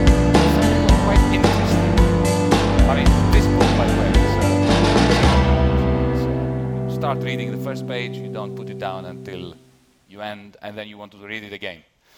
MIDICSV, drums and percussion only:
0, 0, Header, 1, 2, 480
1, 0, Start_track
1, 0, Key_signature, 0, "major"
1, 0, Tempo, 543971
1, 783, Time_signature, 4, 2, 24, 8
1, 9425, End_track
2, 0, Start_track
2, 0, Title_t, "Drums"
2, 63, Note_on_c, 9, 46, 74
2, 64, Note_on_c, 9, 36, 103
2, 65, Note_on_c, 9, 44, 64
2, 152, Note_off_c, 9, 36, 0
2, 152, Note_off_c, 9, 46, 0
2, 153, Note_off_c, 9, 44, 0
2, 301, Note_on_c, 9, 46, 96
2, 305, Note_on_c, 9, 44, 60
2, 308, Note_on_c, 9, 38, 117
2, 389, Note_off_c, 9, 46, 0
2, 393, Note_off_c, 9, 44, 0
2, 396, Note_off_c, 9, 38, 0
2, 545, Note_on_c, 9, 46, 71
2, 547, Note_on_c, 9, 44, 67
2, 633, Note_off_c, 9, 46, 0
2, 635, Note_off_c, 9, 44, 0
2, 783, Note_on_c, 9, 42, 91
2, 784, Note_on_c, 9, 36, 99
2, 871, Note_off_c, 9, 42, 0
2, 873, Note_off_c, 9, 36, 0
2, 1022, Note_on_c, 9, 36, 84
2, 1022, Note_on_c, 9, 42, 74
2, 1110, Note_off_c, 9, 36, 0
2, 1110, Note_off_c, 9, 42, 0
2, 1267, Note_on_c, 9, 42, 77
2, 1273, Note_on_c, 9, 38, 106
2, 1355, Note_off_c, 9, 42, 0
2, 1361, Note_off_c, 9, 38, 0
2, 1510, Note_on_c, 9, 42, 57
2, 1598, Note_off_c, 9, 42, 0
2, 1741, Note_on_c, 9, 42, 75
2, 1745, Note_on_c, 9, 36, 72
2, 1829, Note_off_c, 9, 42, 0
2, 1833, Note_off_c, 9, 36, 0
2, 1983, Note_on_c, 9, 42, 68
2, 2071, Note_off_c, 9, 42, 0
2, 2218, Note_on_c, 9, 42, 89
2, 2225, Note_on_c, 9, 38, 99
2, 2306, Note_off_c, 9, 42, 0
2, 2313, Note_off_c, 9, 38, 0
2, 2462, Note_on_c, 9, 36, 84
2, 2462, Note_on_c, 9, 42, 64
2, 2550, Note_off_c, 9, 36, 0
2, 2550, Note_off_c, 9, 42, 0
2, 2701, Note_on_c, 9, 42, 93
2, 2703, Note_on_c, 9, 36, 90
2, 2789, Note_off_c, 9, 42, 0
2, 2791, Note_off_c, 9, 36, 0
2, 2936, Note_on_c, 9, 42, 72
2, 2939, Note_on_c, 9, 36, 78
2, 3024, Note_off_c, 9, 42, 0
2, 3027, Note_off_c, 9, 36, 0
2, 3179, Note_on_c, 9, 42, 70
2, 3185, Note_on_c, 9, 38, 102
2, 3268, Note_off_c, 9, 42, 0
2, 3273, Note_off_c, 9, 38, 0
2, 3425, Note_on_c, 9, 42, 60
2, 3513, Note_off_c, 9, 42, 0
2, 3653, Note_on_c, 9, 42, 71
2, 3659, Note_on_c, 9, 36, 73
2, 3741, Note_off_c, 9, 42, 0
2, 3747, Note_off_c, 9, 36, 0
2, 3894, Note_on_c, 9, 42, 61
2, 3982, Note_off_c, 9, 42, 0
2, 4139, Note_on_c, 9, 38, 48
2, 4227, Note_off_c, 9, 38, 0
2, 4259, Note_on_c, 9, 38, 43
2, 4347, Note_off_c, 9, 38, 0
2, 4375, Note_on_c, 9, 38, 76
2, 4463, Note_off_c, 9, 38, 0
2, 4497, Note_on_c, 9, 38, 73
2, 4585, Note_off_c, 9, 38, 0
2, 4615, Note_on_c, 9, 43, 83
2, 4615, Note_on_c, 9, 49, 75
2, 4619, Note_on_c, 9, 38, 85
2, 4703, Note_off_c, 9, 43, 0
2, 4703, Note_off_c, 9, 49, 0
2, 4707, Note_off_c, 9, 38, 0
2, 9425, End_track
0, 0, End_of_file